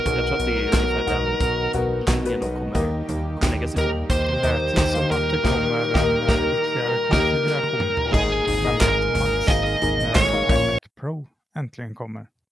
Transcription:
<<
  \new Staff \with { instrumentName = "Lead electric guitar" } { \time 4/4 \key ees \mixolydian \tempo 4 = 89 bes'2~ bes'8 r4. | r4. bes'8 c''4. bes'8~ | bes'2~ bes'8 bes'4. | aes'4 bes'4 ees''4 des''4 | }
  \new Staff \with { instrumentName = "Upright piano" } { \time 4/4 \key ees \mixolydian <b fis' aes'>4~ <b fis' aes'>16 r16 <b fis' dis''>8. r16 <b fis' bes'>8 r16 <b fis' b'>8 r16 | <bes g' ees''>4~ <bes g' ees''>16 r16 <bes g' ees''>8. r16 <bes g' ees''>8 r16 <bes g' f''>8 r16 | <ees bes g' ees''>8 r16 <ees bes g' ees''>8 <bes g' bes'>8 r8. <bes g' ees''>8 r4 | <bes ees' aes' ees''>8 r16 <bes ees' aes' ees''>4 r16 <bes ees' aes' f''>8 <bes ees' aes' ees''>8 r16 <bes ees' aes' f''>16 <bes des' f' des''>8 | }
  \new Staff \with { instrumentName = "Upright piano" } { \clef bass \time 4/4 \key ees \mixolydian b,4. r2 r8 | ees4. r2 r8 | r1 | aes,4. r2 bes,8 | }
  \new Staff \with { instrumentName = "Clean electric guitar" } { \time 4/4 \key ees \mixolydian <b, dis b dis' fis'>8 <b dis' fis'>8 <b, dis b dis' fis'>8 <b dis' fis'>8 <dis b dis' fis'>8 <b dis' fis'>8 <b, dis b dis' fis'>4 | <ees bes ees' g'>8 <bes ees' g'>8 <ees bes ees' g'>8 <bes ees' g'>8 <ees bes ees' g'>8 <bes ees' g'>8 <ees bes ees' g'>4 | <ees bes ees' g'>8 r16 <bes ees' g'>8 <ees bes ees' g'>8 r8. <bes ees' g'>8 r4 | <aes bes ees' aes'>8 <bes ees' aes'>8 <aes bes ees' aes'>8 <bes ees' aes'>8 <aes bes ees' aes'>4 <aes bes ees' aes'>8 <bes, f bes des' f'>8 | }
  \new Staff \with { instrumentName = "Analog synth pad" } { \clef bass \time 4/4 \key ees \mixolydian << { <b, dis fis fis'>1 | <bes, ees g g'>1~ | <bes, ees g g'>1 | <bes, ees aes aes'>2.~ <bes, ees aes aes'>8 <bes, des f f'>8 | } \\ { ees'1~ | ees'1~ | ees'1 | ees'2.~ ees'8 des'8 | } >> }
  \new Staff \with { instrumentName = "Analog synth bass" } { \clef bass \time 4/4 \key ees \mixolydian b,,8 b,,8 b,,8 b,,8 b,,8 b,,8 b,,8 b,,8 | ees,8 ees,8 ees,8 ees,8 ees,8 ees,8 ees,8 ees,8 | ees,8 r16 ees,8 ees,8 r8. ees,8 r4 | aes,,8 aes,,8 aes,,8 aes,,8 aes,,8 aes,,8 aes,,8 bes,,8 | }
  \new DrumStaff \with { instrumentName = "Drums" } \drummode { \time 4/4 <hh bd>8 hh8 <hc hh bd sn>8 <hh tomfh>8 <hh bd>8 <hh tomfh>8 <hc hh bd sn>16 hh16 hh8 | <hh bd>8 <hh tomfh>8 <hc hh bd sn>8 <hh tomfh>8 <hh bd>8 <hh tomfh>8 <hc hh bd sn>16 hh16 hh8 | <cymc bd sn>8. <bd sn>16 r16 <bd sn>8. r8 <cymc bd sn>8 sn16 tommh16 toml16 tomfh16 | <cymc bd>8 <hho hhp tomfh>8 <hc hho hhp bd sn>8 <hho hhp tomfh>8 <hho hhp bd>16 hho16 <hho hhp tomfh>16 hhp16 <hc hho hhp bd sn>8 <hho hhp bd tomfh>8 | }
>>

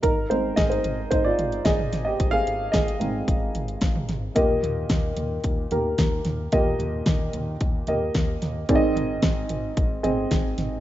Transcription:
<<
  \new Staff \with { instrumentName = "Upright piano" } { \time 4/4 \key ees \major \tempo 4 = 111 <ees' bes'>8 c''8 <aes' ees''>16 <ees' c''>8. <ees' c''>16 <f' d''>8. <aes' ees''>8. <g' ees''>16~ | <g' ees''>16 <aes' f''>8. <aes' ees''>2~ <aes' ees''>8 r8 | <bes g' ees''>2 r8 <bes g' bes'>4. | <bes g' ees''>2 r8 <bes g' ees''>4. |
<c' aes' d'' ees''>2 r8 <c' aes' ees''>4. | }
  \new Staff \with { instrumentName = "Upright piano" } { \clef bass \time 4/4 \key ees \major r8 <aes c' ees'>4. r2 | r4. <aes c' ees'>8 r2 | bes,4. r2 r8 | bes,4. r2 r8 |
<aes, ees>4. r2 r8 | }
  \new Staff \with { instrumentName = "Analog synth bass" } { \clef bass \time 4/4 \key ees \major aes,,8 aes,,8 aes,,8 aes,,8 aes,,8 aes,,8 aes,,8 aes,,8 | aes,,8 aes,,8 aes,,8 aes,,8 aes,,8 aes,,8 aes,,8 aes,,8 | ees,8 ees,8 ees,8 ees,8 ees,8 ees,8 ees,8 ees,8 | ees,8 ees,8 ees,8 ees,8 ees,8 ees,8 ees,8 ees,8 |
aes,,8 aes,,8 aes,,8 aes,,8 aes,,8 aes,,8 aes,,8 aes,,8 | }
  \new DrumStaff \with { instrumentName = "Drums" } \drummode { \time 4/4 <hh bd>8 hh8 <hh bd sn>16 hh16 <hh tomfh>8 <hh bd>8 <hh tomfh>16 hh16 <hh bd sn>16 tomfh16 <hh sn tomfh>8 | <hh bd>8 hh8 <hh bd sn>16 hh16 <hh tomfh>8 <hh bd>8 <hh tomfh>16 hh16 <hh bd sn>16 tomfh16 <hh sn tomfh>8 | <hh bd>8 <hh tomfh>8 <hh bd sn>8 <hh tomfh>8 <hh bd>8 <hh tomfh>8 <hh bd sn>8 <hh sn tomfh>8 | <hh bd>8 <hh tomfh>8 <hh bd sn>8 <hh tomfh>8 <hh bd>8 <hh tomfh>8 <hh bd sn>8 <hh sn tomfh>8 |
<hh bd>8 <hh tomfh>8 <hh bd sn>8 <hh tomfh>8 <hh bd>8 <hh tomfh>8 <hh bd sn>8 <hh sn tomfh>8 | }
>>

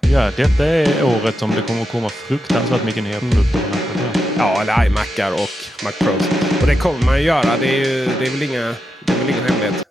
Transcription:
\new DrumStaff \with { instrumentName = "Drums" } \drummode { \time 4/4 \tempo 4 = 73 <bd cymr>8 <bd cymr>8 <cymr sn>16 sn16 cymr16 sn16 cymr8 cymr8 <cymr sn>16 sn16 cymr16 cymr16 | <bd cymr>16 sn16 <cymr sn>16 sn16 <cymr sn>16 sn16 cymr16 bd16 cymr8 hho8 cymr16 sn16 <cymr sn>32 <cymr sn>32 <cymr sn>32 <cymr sn>32 | <bd cymr>8 <bd cymr>8 <cymr sn>16 sn16 cymr16 sn16 cymr4 <cymr sn>16 sn16 <cymr sn>16 sn16 | }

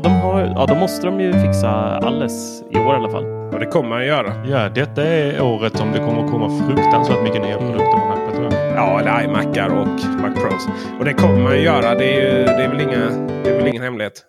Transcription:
\new Staff \with { instrumentName = "Nylon-string guitar" } { \time 4/4 \key d \major \tempo 4 = 89 << { fis''4 e''4 d''4 bes'4 | a'2.~ a'8 e'8 | fis'4. a'8 b'4 a'4 | d''2~ d''8. b'16 c''4 |
b'4 d''4 e''4. d''8 | } \\ { fis,4 <a d'>4 g,4 <bes e'>4 | a,4 <d' e'>4 a,4 <cis' e'>4 | d16 d'16 fis'16 d'8 a16 fis'16 d'16 a16 d'16 fis'16 d'8 a16 fis'16 d'16 | d16 c'16 fis'16 c'8 a16 fis'16 c'16 a16 c'16 fis'16 c'8 a16 fis'16 c'16 |
g,16 b16 g'16 b8 d16 g'16 b16 d16 b16 g'16 b8 d16 g'16 b16 | } >> }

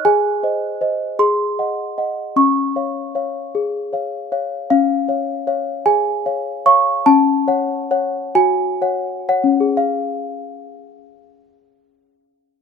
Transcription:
\new Staff \with { instrumentName = "Celesta" } { \time 6/8 \key des \major \tempo 4. = 51 << { aes''4. c'''4. | des'''2~ des'''8 r8 | f''4. aes''4 des'''8 | a''4. aes''4 ges''8 |
<des' aes' f''>2. | } \\ { aes'8 <c'' ees''>8 <c'' ees''>8 aes'8 <ees'' ges''>8 <ees'' ges''>8 | des'8 <des'' f''>8 <des'' f''>8 aes'8 <des'' f''>8 <des'' f''>8 | des'8 <des'' f''>8 <des'' f''>8 aes'8 <des'' f''>8 <des'' f''>8 | des'8 <des'' ges''>8 <des'' ges''>8 ges'8 <des'' ges''>8 des''8 |
r2. | } >> }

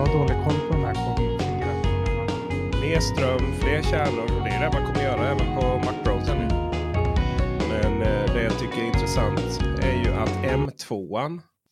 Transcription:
<<
  \new Staff \with { instrumentName = "Clean electric guitar" } { \time 4/4 \key fis \major \tempo 4 = 135 ais'8 gis'16 fis'16 ais'8 ais'16 fis'16 fis'8 ais'16 ais'16 fis'8 gis'8 | ais'2 b'4. r8 | ais'8 gis'16 fis'16 ais'8 ais'16 fis'16 fis'8 gis'16 gis'16 fis'8 gis'8 | fis'2 eis'4. gis'8 |
b'8 cis''8 b'8 ais'8 b'8 cis''8 b'8 b'8 | ais'4. r2 gis'8 | }
  \new Staff \with { instrumentName = "Clean electric guitar" } { \time 4/4 \key fis \major fis'8 fis'8 gis'8 fis'8 ais'8 gis'4 fis'8 | gis'8 gis'8 ais'8 gis'8 b'8 ais'8 gis'8 b'8 | fis'8 fis'8 gis'8 fis'8 ais'8 gis'4 fis'8 | gis'8 gis'8 ais'8 gis'8 b'8 ais'8 gis'8 cis''8 |
fis'8 fis'8 gis'8 fis'8 ais'8 gis'4 fis'8 | gis'8 gis'8 ais'8 gis'8 ais'8 gis'8 fis'8 ais'8 | }
  \new Staff \with { instrumentName = "Steel-string acoustic guitar" } { \time 4/4 \key fis \major <fis, cis fis ais cis' fis'>4 <fis ais cis' fis'>8 <fis ais cis' fis'>4 <fis ais cis' fis'>4 <fis ais cis' fis'>8 | <fis, cis eis b cis' gis'>4 <eis b cis' gis'>8 <eis b cis' gis'>4 <eis b cis' gis'>4 <eis b cis' gis'>8 | <fis b d' fis'>4 <fis b d' fis'>8 <b d' fis'>4 <b d' fis'>4 <gis b dis' fis'>8 | <fis, dis gis b dis' fis'>4 <gis b dis' fis'>8 <gis b dis' fis'>8 <cis' eis' gis' dis''>8 <eis' gis' dis''>4 <eis' gis' dis''>8 |
<b, dis fis b cis' fis'>4 <fis b cis' fis'>8 <fis b cis' fis'>8 <b, dis fis b cis' fis'>4 <fis b cis' fis'>8 <fis b cis' fis'>8 | <fis, cis fis ais cis' fis'>4 <fis ais cis' fis'>8 <fis ais cis' fis'>8 <fis, cis fis ais cis' fis'>4 <fis ais cis' fis'>4 | }
  \new Staff \with { instrumentName = "Fingered electric bass" } { \clef bass \time 4/4 \key fis \major fis,,8 fis,,8. r16 fis,,8 ais,,8 ais,,8 fis,,8 eis,,8 | fis,,8 fis,,8. r16 fis,,8 gis,,8 gis,,8 eis,,8 eis,,8 | fis,,8 fis,,8. r16 fis,,8 b,,8 b,,8 gis,,8 fis,,8~ | fis,,8 fis,,8. r16 fis,,8 cis,8 dis,8 dis,8 ais,,8 |
b,,8 b,,8 dis,8 fis,8 b,8 b,,4 r8 | fis,,8 fis,,8 ais,,8 cis,8 fis,8 fis,,8 fis,8 cis,8 | }
  \new DrumStaff \with { instrumentName = "Drums" } \drummode { \time 4/4 <hh bd>8 <hh bd>8 <hh sn>8 <hh bd>8 hh8 <hh bd>8 <hh sn>8 hho8 | <hh bd>8 <hh bd>8 <hh sn>8 hh8 <hh bd>8 <hh bd>8 <hh sn>8 <hho bd>8 | <hh bd>8 <hh bd>8 <hh sn>8 <hh bd>8 hh8 <hh bd>8 <hh sn>8 hho8 | <hh bd>8 <hh bd>8 <hh sn>8 <hh bd>8 <hh bd>8 <hh bd>8 sn8 toml16 tomfh16 |
<cymc bd>8 <hh bd>8 <hh sn>8 <hh bd>8 <hh bd>8 <hh bd>8 <hh sn>8 hh8 | <hh bd>8 <hh bd>8 <hh sn>8 <hh bd>8 <hh bd>8 <hh bd>8 <hh sn>8 hh8 | }
>>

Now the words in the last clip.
har dålig koll på de här konfigurationerna. Men Mer ström, fler kärnor. Och det är det man kommer göra även på Mac Pro sen. Mm. Men eh, det jag tycker är intressant är ju att M2